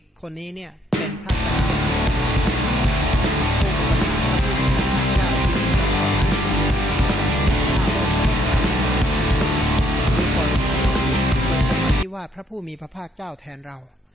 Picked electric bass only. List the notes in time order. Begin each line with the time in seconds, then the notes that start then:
1.31 D1
1.50 D1
1.70 D1
1.89 D1
2.07 B1
2.26 D1
2.47 B1
2.64 B1
2.84 D2
3.03 D1
3.22 D2
3.41 D1
3.62 D2
3.80 B1
4.00 D1
4.20 B1
4.39 C2
4.58 C2
4.76 C2
4.96 C2
5.16 A1
5.37 C2
5.56 A1
5.73 G1
5.94 G2
6.13 G1
6.31 G2
6.52 G1
6.70 G2
6.90 E1
7.09 G1
7.28 C#2
7.47 D1
7.67 D1
7.87 D1
8.05 D1
8.24 B1
8.44 D1
8.64 B1
8.83 B1
9.02 D2
9.20 D1
9.41 D2
9.60 D1
9.79 D2
9.99 B1
10.17 D1
10.36 B1
10.56 C2
10.76 C2
10.96 C2
11.15 C2
11.32 A1
11.52 C2
11.70 A1
11.89 G1